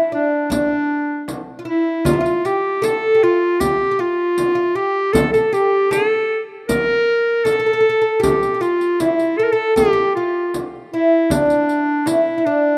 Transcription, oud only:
0, 0, Header, 1, 2, 480
1, 0, Start_track
1, 0, Tempo, 771208
1, 314, Time_signature, 4, 2, 24, 8
1, 7948, End_track
2, 0, Start_track
2, 0, Title_t, "Oud"
2, 0, Program_c, 0, 24
2, 0, Note_on_c, 0, 64, 63
2, 73, Note_off_c, 0, 64, 0
2, 75, Note_on_c, 0, 62, 59
2, 303, Note_off_c, 0, 62, 0
2, 311, Note_on_c, 0, 62, 77
2, 841, Note_off_c, 0, 62, 0
2, 989, Note_on_c, 0, 65, 56
2, 1025, Note_off_c, 0, 65, 0
2, 1028, Note_on_c, 0, 64, 70
2, 1273, Note_off_c, 0, 64, 0
2, 1275, Note_on_c, 0, 65, 73
2, 1321, Note_off_c, 0, 65, 0
2, 1328, Note_on_c, 0, 64, 56
2, 1368, Note_off_c, 0, 64, 0
2, 1372, Note_on_c, 0, 65, 70
2, 1524, Note_off_c, 0, 65, 0
2, 1527, Note_on_c, 0, 67, 73
2, 1746, Note_off_c, 0, 67, 0
2, 1755, Note_on_c, 0, 69, 84
2, 1955, Note_off_c, 0, 69, 0
2, 1958, Note_on_c, 0, 67, 57
2, 2000, Note_off_c, 0, 67, 0
2, 2013, Note_on_c, 0, 65, 79
2, 2239, Note_off_c, 0, 65, 0
2, 2242, Note_on_c, 0, 67, 74
2, 2428, Note_off_c, 0, 67, 0
2, 2436, Note_on_c, 0, 67, 58
2, 2480, Note_off_c, 0, 67, 0
2, 2483, Note_on_c, 0, 65, 75
2, 2825, Note_off_c, 0, 65, 0
2, 2832, Note_on_c, 0, 65, 68
2, 2956, Note_off_c, 0, 65, 0
2, 2959, Note_on_c, 0, 67, 71
2, 3193, Note_off_c, 0, 67, 0
2, 3195, Note_on_c, 0, 69, 88
2, 3315, Note_off_c, 0, 69, 0
2, 3323, Note_on_c, 0, 69, 80
2, 3437, Note_off_c, 0, 69, 0
2, 3439, Note_on_c, 0, 67, 76
2, 3676, Note_off_c, 0, 67, 0
2, 3678, Note_on_c, 0, 69, 81
2, 3970, Note_off_c, 0, 69, 0
2, 4163, Note_on_c, 0, 70, 92
2, 4634, Note_off_c, 0, 70, 0
2, 4637, Note_on_c, 0, 69, 83
2, 4674, Note_off_c, 0, 69, 0
2, 4682, Note_on_c, 0, 69, 62
2, 4720, Note_off_c, 0, 69, 0
2, 4727, Note_on_c, 0, 69, 69
2, 4762, Note_off_c, 0, 69, 0
2, 4770, Note_on_c, 0, 69, 56
2, 4805, Note_off_c, 0, 69, 0
2, 4813, Note_on_c, 0, 69, 73
2, 4850, Note_off_c, 0, 69, 0
2, 4857, Note_on_c, 0, 69, 58
2, 4906, Note_off_c, 0, 69, 0
2, 4913, Note_on_c, 0, 69, 68
2, 4966, Note_off_c, 0, 69, 0
2, 4988, Note_on_c, 0, 69, 71
2, 5099, Note_off_c, 0, 69, 0
2, 5102, Note_on_c, 0, 67, 79
2, 5309, Note_off_c, 0, 67, 0
2, 5317, Note_on_c, 0, 67, 51
2, 5355, Note_off_c, 0, 67, 0
2, 5358, Note_on_c, 0, 65, 72
2, 5603, Note_on_c, 0, 64, 76
2, 5606, Note_off_c, 0, 65, 0
2, 5847, Note_on_c, 0, 69, 75
2, 5848, Note_off_c, 0, 64, 0
2, 5921, Note_off_c, 0, 69, 0
2, 5929, Note_on_c, 0, 69, 74
2, 6072, Note_off_c, 0, 69, 0
2, 6075, Note_on_c, 0, 67, 81
2, 6122, Note_off_c, 0, 67, 0
2, 6130, Note_on_c, 0, 65, 66
2, 6170, Note_off_c, 0, 65, 0
2, 6180, Note_on_c, 0, 67, 74
2, 6326, Note_off_c, 0, 67, 0
2, 6329, Note_on_c, 0, 65, 69
2, 6613, Note_off_c, 0, 65, 0
2, 6806, Note_on_c, 0, 64, 70
2, 7039, Note_off_c, 0, 64, 0
2, 7041, Note_on_c, 0, 62, 67
2, 7491, Note_off_c, 0, 62, 0
2, 7513, Note_on_c, 0, 64, 74
2, 7697, Note_off_c, 0, 64, 0
2, 7704, Note_on_c, 0, 64, 53
2, 7749, Note_off_c, 0, 64, 0
2, 7758, Note_on_c, 0, 62, 70
2, 7948, Note_off_c, 0, 62, 0
2, 7948, End_track
0, 0, End_of_file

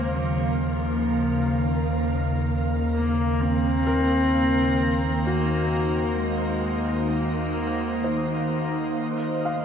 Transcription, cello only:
0, 0, Header, 1, 2, 480
1, 0, Start_track
1, 0, Tempo, 924499
1, 329, Time_signature, 3, 2, 24, 8
1, 3684, Tempo, 941915
1, 4984, End_track
2, 0, Start_track
2, 0, Title_t, "Cello"
2, 0, Program_c, 0, 42
2, 0, Note_on_c, 0, 56, 81
2, 76, Note_on_c, 0, 54, 81
2, 84, Note_off_c, 0, 56, 0
2, 325, Note_on_c, 0, 53, 85
2, 333, Note_off_c, 0, 54, 0
2, 1052, Note_off_c, 0, 53, 0
2, 1531, Note_on_c, 0, 58, 93
2, 1771, Note_on_c, 0, 60, 125
2, 1778, Note_off_c, 0, 58, 0
2, 2728, Note_on_c, 0, 58, 92
2, 2736, Note_off_c, 0, 60, 0
2, 3199, Note_on_c, 0, 56, 94
2, 3207, Note_off_c, 0, 58, 0
2, 3682, Note_on_c, 0, 58, 84
2, 3689, Note_off_c, 0, 56, 0
2, 4403, Note_off_c, 0, 58, 0
2, 4984, End_track
0, 0, End_of_file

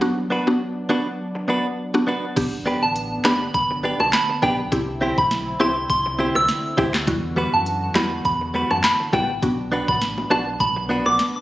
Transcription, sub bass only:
0, 0, Header, 1, 2, 480
1, 0, Start_track
1, 0, Tempo, 588235
1, 13, Time_signature, 4, 2, 24, 8
1, 9315, End_track
2, 0, Start_track
2, 0, Title_t, "Sub bass"
2, 0, Program_c, 0, 38
2, 1933, Note_on_c, 0, 31, 112
2, 2254, Note_off_c, 0, 31, 0
2, 2306, Note_on_c, 0, 33, 94
2, 2603, Note_off_c, 0, 33, 0
2, 2652, Note_on_c, 0, 31, 89
2, 2858, Note_off_c, 0, 31, 0
2, 2891, Note_on_c, 0, 31, 109
2, 3213, Note_off_c, 0, 31, 0
2, 3267, Note_on_c, 0, 35, 95
2, 3357, Note_off_c, 0, 35, 0
2, 3613, Note_on_c, 0, 35, 92
2, 3819, Note_off_c, 0, 35, 0
2, 3853, Note_on_c, 0, 36, 114
2, 4174, Note_off_c, 0, 36, 0
2, 4225, Note_on_c, 0, 35, 95
2, 4522, Note_off_c, 0, 35, 0
2, 4572, Note_on_c, 0, 36, 96
2, 4778, Note_off_c, 0, 36, 0
2, 4812, Note_on_c, 0, 36, 110
2, 5133, Note_off_c, 0, 36, 0
2, 5186, Note_on_c, 0, 36, 94
2, 5277, Note_off_c, 0, 36, 0
2, 5533, Note_on_c, 0, 38, 96
2, 5773, Note_on_c, 0, 40, 117
2, 5785, Note_off_c, 0, 38, 0
2, 6094, Note_off_c, 0, 40, 0
2, 6146, Note_on_c, 0, 42, 95
2, 6443, Note_off_c, 0, 42, 0
2, 6492, Note_on_c, 0, 40, 88
2, 6698, Note_off_c, 0, 40, 0
2, 6732, Note_on_c, 0, 40, 108
2, 7053, Note_off_c, 0, 40, 0
2, 7106, Note_on_c, 0, 42, 91
2, 7197, Note_off_c, 0, 42, 0
2, 7452, Note_on_c, 0, 33, 88
2, 7658, Note_off_c, 0, 33, 0
2, 7693, Note_on_c, 0, 35, 107
2, 8014, Note_off_c, 0, 35, 0
2, 8065, Note_on_c, 0, 33, 85
2, 8362, Note_off_c, 0, 33, 0
2, 8412, Note_on_c, 0, 35, 88
2, 8618, Note_off_c, 0, 35, 0
2, 8651, Note_on_c, 0, 35, 118
2, 8973, Note_off_c, 0, 35, 0
2, 9026, Note_on_c, 0, 35, 99
2, 9117, Note_off_c, 0, 35, 0
2, 9315, End_track
0, 0, End_of_file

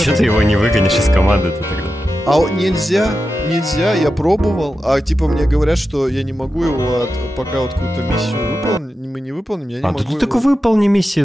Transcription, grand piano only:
0, 0, Header, 1, 2, 480
1, 0, Start_track
1, 0, Tempo, 335946
1, 47, Time_signature, 4, 2, 24, 8
1, 12536, End_track
2, 0, Start_track
2, 0, Title_t, "Grand piano"
2, 0, Program_c, 0, 0
2, 1298, Note_on_c, 0, 58, 69
2, 1303, Note_on_c, 0, 60, 61
2, 1311, Note_on_c, 0, 62, 64
2, 1311, Note_on_c, 0, 65, 61
2, 1316, Note_on_c, 0, 68, 74
2, 1925, Note_off_c, 0, 58, 0
2, 1927, Note_off_c, 0, 60, 0
2, 1931, Note_off_c, 0, 62, 0
2, 1931, Note_off_c, 0, 65, 0
2, 1934, Note_off_c, 0, 68, 0
2, 3229, Note_on_c, 0, 58, 53
2, 3230, Note_on_c, 0, 61, 50
2, 3240, Note_on_c, 0, 63, 48
2, 3245, Note_on_c, 0, 65, 52
2, 3247, Note_on_c, 0, 67, 55
2, 3850, Note_off_c, 0, 58, 0
2, 3851, Note_off_c, 0, 61, 0
2, 3856, Note_off_c, 0, 63, 0
2, 3858, Note_off_c, 0, 65, 0
2, 3859, Note_off_c, 0, 67, 0
2, 4350, Note_on_c, 0, 58, 59
2, 4358, Note_on_c, 0, 63, 49
2, 4359, Note_on_c, 0, 60, 52
2, 4367, Note_on_c, 0, 66, 48
2, 4381, Note_on_c, 0, 68, 66
2, 4626, Note_off_c, 0, 58, 0
2, 4630, Note_off_c, 0, 63, 0
2, 4631, Note_off_c, 0, 60, 0
2, 4635, Note_off_c, 0, 66, 0
2, 4642, Note_off_c, 0, 68, 0
2, 5611, Note_on_c, 0, 58, 63
2, 5618, Note_on_c, 0, 61, 60
2, 5625, Note_on_c, 0, 63, 56
2, 5627, Note_on_c, 0, 65, 61
2, 5636, Note_on_c, 0, 67, 66
2, 5780, Note_off_c, 0, 58, 0
2, 5783, Note_off_c, 0, 61, 0
2, 5787, Note_off_c, 0, 63, 0
2, 5788, Note_off_c, 0, 65, 0
2, 5793, Note_off_c, 0, 67, 0
2, 6262, Note_on_c, 0, 58, 66
2, 6266, Note_on_c, 0, 61, 57
2, 6270, Note_on_c, 0, 63, 56
2, 6280, Note_on_c, 0, 65, 56
2, 6282, Note_on_c, 0, 67, 68
2, 6543, Note_off_c, 0, 58, 0
2, 6544, Note_off_c, 0, 61, 0
2, 6547, Note_off_c, 0, 63, 0
2, 6552, Note_off_c, 0, 65, 0
2, 6553, Note_off_c, 0, 67, 0
2, 7529, Note_on_c, 0, 58, 66
2, 7533, Note_on_c, 0, 60, 54
2, 7539, Note_on_c, 0, 61, 56
2, 7546, Note_on_c, 0, 65, 53
2, 7551, Note_on_c, 0, 68, 69
2, 7699, Note_off_c, 0, 58, 0
2, 7701, Note_off_c, 0, 60, 0
2, 7704, Note_off_c, 0, 61, 0
2, 7708, Note_off_c, 0, 65, 0
2, 7710, Note_off_c, 0, 68, 0
2, 9448, Note_on_c, 0, 58, 56
2, 9454, Note_on_c, 0, 60, 50
2, 9460, Note_on_c, 0, 63, 50
2, 9470, Note_on_c, 0, 66, 49
2, 9472, Note_on_c, 0, 68, 59
2, 9619, Note_off_c, 0, 58, 0
2, 9622, Note_off_c, 0, 60, 0
2, 9625, Note_off_c, 0, 63, 0
2, 9630, Note_off_c, 0, 66, 0
2, 9631, Note_off_c, 0, 68, 0
2, 11552, Note_on_c, 0, 57, 56
2, 11556, Note_on_c, 0, 60, 54
2, 11561, Note_on_c, 0, 63, 53
2, 11568, Note_on_c, 0, 66, 53
2, 11573, Note_on_c, 0, 71, 63
2, 11828, Note_off_c, 0, 57, 0
2, 11830, Note_off_c, 0, 60, 0
2, 11832, Note_off_c, 0, 63, 0
2, 11836, Note_off_c, 0, 66, 0
2, 11838, Note_off_c, 0, 71, 0
2, 12325, Note_on_c, 0, 57, 73
2, 12329, Note_on_c, 0, 60, 66
2, 12331, Note_on_c, 0, 63, 63
2, 12335, Note_on_c, 0, 66, 66
2, 12349, Note_on_c, 0, 71, 73
2, 12497, Note_off_c, 0, 57, 0
2, 12499, Note_off_c, 0, 60, 0
2, 12500, Note_off_c, 0, 63, 0
2, 12502, Note_off_c, 0, 66, 0
2, 12509, Note_off_c, 0, 71, 0
2, 12536, End_track
0, 0, End_of_file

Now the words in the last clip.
А что ты его не выгонишь из команды-то тогда? А нельзя? Нельзя, я пробовал, а типа мне говорят, что я не могу его, от, пока вот какую-то миссию выполнить, мы не выполним, я не а, могу А ты только выполни миссию